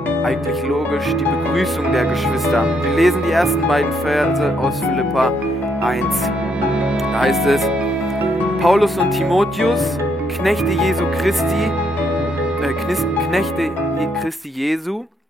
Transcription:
X:1
M:6/4
L:1/8
Q:1/4=151
K:Emix
V:1 name="Grand piano"
d z G z c z g c z e z g | d z G z c z g c z e z g | f z G z e z c' e z g z c' | f z G z e z c' e z g z c' |
d z G z c z g c z e z g | d z G z c z g c z e z g |]
V:2 name="Soprano saxophone"
G12- | G8- G3 z | E12- | E8- E3 z |
G12- | G8- G3 z |]
V:3 name="Marimba"
C z B D z E z C z E B z | C z B D z E z C z E B z | C z c E z F z C z F c z | C z c E z F z C z F c z |
C z B D z E z C z E B z | C z B D z E z C z E B z |]
V:4 name="Grand piano" clef=bass
E, D, z2 G, D, E, B, E, C, G, D, | E, D, z2 G, D, E, B, E, C, G, D, | F, E, z2 G, E, F, C F, C, G, z | F, E, z2 G, E, F, C F, C, G, z |
E, D, z2 G, D, E, B, E, C, G, z | E, D, z2 G, D, E, B, E, C, G, z |]
V:5 name="Cello" clef=bass
E,,12- | E,,12 | C,,12- | C,,12 |
E,,12- | E,,12 |]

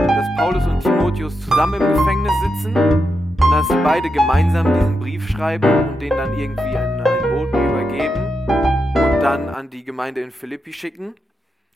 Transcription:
X:1
M:4/4
L:1/8
Q:"Swing" 1/4=126
K:Cm
V:1 name="Upright piano"
g f3 z2 d'2 | c' b3 z2 c'2 | b a3 z4 | z c2 e e c B z |
z e2 g g =e d z |]
V:2 name="Upright piano"
z3 [F,G,=B,D] z3 [E,G,_B,D] | z3 [E,G,B,D] z3 [F,A,CF] | z3 [F,A,=B,D] z3 [C,,E,G,_B,D] | z6 z [G,B,_DF]- |
[G,B,_DF]2 z [G,B,=D=E] z [G,B,DE]3 |]
V:3 name="Upright bass" clef=bass
A,,,2 F,,, z G,,,2 =B,,, z | C,,2 G,,2 F,,2 E,, z | D,,2 F,,2 G,,2 A,,2 | C,,2 A,,,2 B,,,2 C,,2 |
G,,, z =B,,,2 C,,2 =E,,2 |]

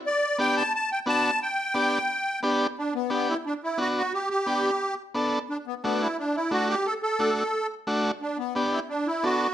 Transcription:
X:1
M:4/4
L:1/8
Q:1/4=176
K:G
V:1 name="Accordion"
d2 g a a g a2 | g6 z2 | D B, B, E D E F F | G G4 z3 |
D B, B, E D E F G | A A4 z3 | D B, B, E D E F2 |]
V:2 name="Transistor combo organ"
z2 [B,DG] z3 [B,DF] z | z2 [B,DG] z3 [B,DG] z | z2 [B,DG] z3 [B,DF] z | z2 [B,DG] z3 [B,DA] z |
z2 [A,DF] z3 [A,DF] z | z2 [A,DF] z3 [A,DF] z | z2 [B,DG] z3 [B,DA] z |]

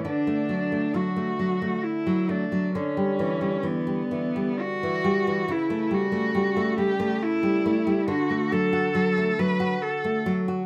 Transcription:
X:1
M:3/4
L:1/16
Q:1/4=68
K:D
V:1 name="Cello"
D4 F4 E2 D2 | C4 B,4 F4 | E2 F4 G2 E4 | F2 A4 B2 A2 z2 |]
V:2 name="Nylon-string guitar" clef=bass
D, A, F, A, F, A, F, A,2 F, A, F, | D, G, E, G, E, G, E, G,2 E, G, E, | C, A, G, A, G, A, G, A,2 G, A, G, | D, A, F, F F, A, F, F2 A, F, F |]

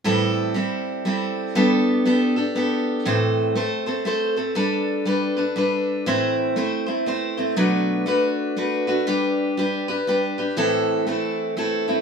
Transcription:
X:1
M:3/4
L:1/8
Q:"Swing" 1/4=120
K:Ador
V:1 name="Steel-string acoustic guitar"
[A,,E,G,CEA]2 [G,CEA]2 [G,CEA]2 | [G,B,DGA]2 [B,DGA] [DGA] [B,DGA]2 | [A,,E,A,CAc]2 [A,CAc] [A,CAc] [A,CAc] [A,CAc] | [G,DAB]2 [G,DAB] [DAB] [G,DAB]2 |
[A,,E,A,CEc]2 [A,CEc] [A,CEc] [A,CEc] [A,CEc] | [B,,F,A,DFB]2 [A,DFB]2 [A,DFB] [A,DFB] | [G,DGB]2 [G,DGB] [DGB] [G,DGB] [DGB] | [A,,E,A,CEA]2 [A,CEA]2 [A,CEA] [A,CEA] |]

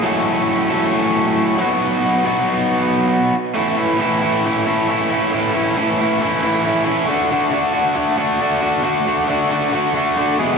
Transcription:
X:1
M:4/4
L:1/8
Q:1/4=136
K:A
V:1 name="Overdriven electric guitar"
[A,,F,A,CA]3 [A,,F,A,CA]4 [B,,F,B,^DF]- | [B,,F,B,^DF]2 [B,,F,B,DF]4- [B,,F,B,DF] z | [A,,E,A,CE] [A,CE] [A,,E,A,CE] [A,CE] [E,A,CE] [A,,E,A,CE] [E,A,CE] [A,CE] | [A,,E,A,CE] [A,CE] [A,,E,A,CE] [A,CE] [E,A,CE] [A,,E,A,CE] [E,A,CE] [A,CE] |
[D,A,DF] [A,DF] [D,A,DF] [A,DF] [D,A,DF] [D,A,DF] [D,A,DF] [A,DF] | [D,A,DF] [A,DF] [D,A,DF] [A,DF] [D,A,DF] [D,A,DF] [D,A,DF] [E,,B,,E,G,B,G] |]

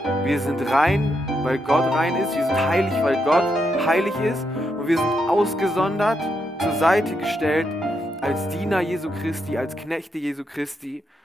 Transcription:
X:1
M:2/4
L:1/16
Q:"Swing 16ths" 1/4=73
K:Eb
V:1 name="Grand piano"
[=Bdg]3 a3 g2 | [c=eg] b g e [ceg] f e g | [=Acf] e d c z4 | [egc'] b2 g2 a g2 |
[dfa] _g2 f2 e f2 | [Beg]8 |]
V:2 name="Grand piano"
[G,,=B,]2 [B,DF]2 D,,2 [B,DF]2 | [C,=E]2 [B,CE]2 G,,2 [B,CE]2 | F,2 [=A,CE]2 C,2 [A,CE]2 | B,,2 [G,B,E]2 E,2 [G,B,E]2 |
A,,2 [F,B,D]2 A,,2 [F,B,D]2 | G,,2 [E,B,E]2 G,,2 [E,B,E]2 |]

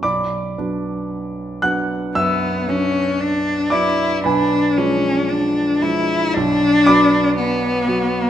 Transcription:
X:1
M:4/4
L:1/8
Q:1/4=57
K:Bm
V:1 name="Cello"
z4 B, C D E | D C D E D2 B,2 |]
V:2 name="Grand piano"
[dbd']3 [ff'] [ee']3 [dd'] | [B^gb]4 z [dbd']3 |]
V:3 name="Grand piano"
B,,, [F,B,D]2 [F,B,D] F,, [F,B,D]2 [F,B,D] | B,,, [=F,^G,D]2 [F,G,D] B,,, [^F,B,F]2 [F,B,F] |]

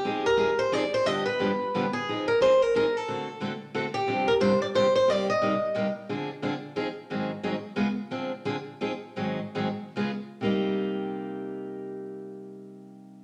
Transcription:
X:1
M:3/4
L:1/16
Q:"Swing" 1/4=179
K:Cm
V:1 name="Steel-string acoustic guitar"
G2 B4 c2 d2 c2 | e2 =B8 A2- | A2 B2 c2 B2 B2 =A2- | =A6 z4 G2- |
G2 B2 c2 d2 c2 c2 | d2 e8 z2 | z12 | z12 |
z12 | z12 | z12 | z12 |]
V:2 name="Steel-string acoustic guitar"
[F,CEA]2 z2 [F,CEA] z3 [F,CEA] z3 | [G,,D,F,=B,DG]2 z2 [G,,D,F,B,DG] z3 [G,,D,F,B,DG] z3 | [F,CEA]2 z2 [F,CEA] z3 [F,CEA] z3 | [D,=A,C^F=A]2 z2 [D,A,CFA] z3 [D,A,CFA] z3 |
[G,,C,F,CDG]2 z2 [G,,C,F,CDG] z3 [G,,C,F,CDG] z3 | [C,G,B,EG]2 z2 [C,G,B,EG] z3 [C,G,B,EG] z3 | [D,F,CDA]2 z2 [D,F,CDA] z3 [F,CEA] z3 | [A,,E,_G,CEA]2 z2 [A,,E,G,CEA] z3 [_D,A,_CFA] z3 |
[D,F,CDA]2 z2 [D,F,CDA] z3 [F,CEA] z3 | [A,,E,_G,CEA]2 z2 [A,,E,G,CEA] z3 [_D,A,_CFA] z3 | [C,G,B,EG]12- | [C,G,B,EG]12 |]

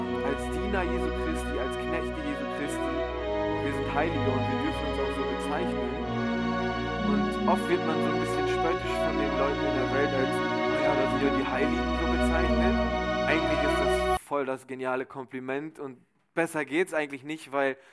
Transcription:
X:1
M:6/8
L:1/8
Q:3/8=43
K:B
V:1 name="Violin section"
d d3 d2 | d6 | f3 f3 | f6 |
f3 f3 |]
V:2 name="Violin section"
B B2 d c B | B6 | c3 c3 | c6 |
d3 d3 |]
V:3 name="Viola section"
F F3 F2 | G6 | F3 F3 | F6 |
F3 F3 |]
V:4 name="Cello section"
B,4- B, E | D C B, C2 B, | A,2 G, A,2 F | E D C D2 C |
B,2 A, D E F |]
V:5 name="Double bass section" clef=bass
B,,,3 B,,,3 | G,,,3 B,,,3 | A,,,6 | A,,,6 |
B,,,6 |]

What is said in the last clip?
als Diener Jesu Christi, als Knechte Jesu Christi. Und wir sind Heilige und wir dürfen uns auch so bezeichnen. Und oft wird man so ein bisschen spöttisch von den Leuten in der Welt als, oh ja, das sind ja die Heiligen so bezeichnet. Eigentlich ist das voll das geniale Kompliment und besser geht es eigentlich nicht, weil